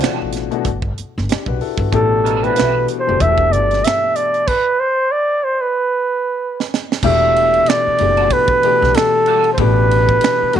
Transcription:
Already playing: upright piano B2 E3 A3 D4 F4 F#4
0.00 clean electric guitar F#3 C4 D4 A4, finger snap, snare, closed hi-hat
0.22 upright bass A1
0.32 snare, closed hi-hat
0.51 upright piano B2 E3 A3 D4 F#4, closed hi-hat
0.65 upright bass G1, kick, closed hi-hat
0.82 kick
0.98 muted upright bass stroke, closed hi-hat
1.18 upright bass G1, snare
1.29 upright piano D4 G4, finger snap, muted upright bass stroke, snare, closed hi-hat
1.46 upright bass B1, upright piano F#4 B4, kick
1.61 upright piano E4 A4, open hi-hat
1.78 upright bass G1, upright piano B3 F#4, kick
1.92 upright bass A1, upright piano B2 E3 A3 D4 G4, flugelhorn A4, kick, closed hi-hat
2.24 clean electric guitar F#3 B3 D#4 A#4, closed hi-hat
2.37 clean electric guitar G3 C4 E4 B4
2.43 upright piano B2 E3 A3 D4 E4, flugelhorn B4, closed hi-hat
2.51 upright piano F#4
2.56 upright bass B1, clean electric guitar G3 C4 E4 B4, finger snap, snare, closed hi-hat
2.88 closed hi-hat
3.00 flugelhorn C5
3.07 upright bass F#1, upright piano B2 E3 A3 D4 G4
3.20 upright bass E1, upright piano B2 E3 A3 D4 F#4, flugelhorn E5, kick, closed hi-hat
3.30 upright piano G4
3.38 kick
3.52 upright bass G1, flugelhorn D5, closed hi-hat
3.71 snare, closed hi-hat
3.84 flugelhorn E5, finger snap, snare, closed hi-hat
4.16 flugelhorn D5, closed hi-hat
4.34 closed hi-hat
4.47 flugelhorn B4, kick, crash
4.80 flugelhorn C5
5.11 flugelhorn D5
5.44 flugelhorn C5
5.61 flugelhorn B4
6.60 snare
6.74 snare
6.92 snare
7.03 upright bass E1, upright piano B2 E3 A3 D4 G4, flugelhorn E5, kick, crash
7.36 ride
7.54 ride
7.66 flugelhorn D5, finger snap, snare, ride
7.87 muted upright bass stroke
7.98 upright bass F#1, upright piano B2 E3 A3 D4 G4, ride
8.17 clean electric guitar G3 D4 F#4 A4, ride
8.30 flugelhorn B4, kick, ride
8.48 kick
8.63 upright piano B2 E3 A3 D4 G4, muted upright bass stroke, ride
8.82 upright bass B1, snare
8.94 flugelhorn A4, finger snap, muted clean electric guitar stroke, snare, ride
9.26 clean electric guitar G3 D4 F#4 A4, ride
9.44 ride
9.53 flugelhorn C5
9.58 upright bass A1, upright piano B2 E3 A3 D4 G4, flugelhorn B4, kick, ride
9.91 ride
10.09 kick
10.21 finger snap, snare, ride
10.42 muted upright bass stroke
10.53 upright bass B1, upright piano B2 E3 A3 D4 F#4, flugelhorn F#4, ride

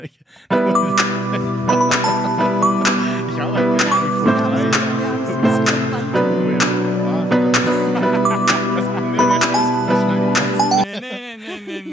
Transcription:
0.50 analog synth pad B2 G3 E4 B4, grand piano G3 B3 E4 B4
0.75 synth bell D6
0.99 clap
1.68 grand piano G3 B3 E4 B4, synth bell B5
1.81 synth bell B5
1.92 clap
2.04 synth bell A5
2.38 grand piano G3 B3 E4 B4
2.62 synth bell D6
2.86 clap
3.55 grand piano G3 B3 E4 B4
3.80 clap
3.92 synth bell D6
4.26 grand piano A2 A3 C4 E4 C5, analog synth pad C3 A3 C5
4.74 clap
5.43 grand piano A2 A3 C4 E4 C5
5.67 clap
6.13 grand piano B2 F#3 B3 D4 B4, analog synth pad B2 F#3 D4 B4
6.61 clap
7.31 grand piano B2 F#3 B3 D4 B4
7.55 clap
7.66 grand piano B2 F#3 B3 D4 B4
8.01 grand piano G3 B3 E4 B4, analog synth pad G3 E4
8.25 synth bell D6
8.49 clap
9.18 grand piano G3 B3 E4 B4, synth bell B5
9.31 synth bell B5
9.42 clap
9.54 synth bell A5
9.88 grand piano G3 B3 E4 B4, analog synth pad D4
10.36 clap
10.59 synth bell A5
10.71 synth bell G5

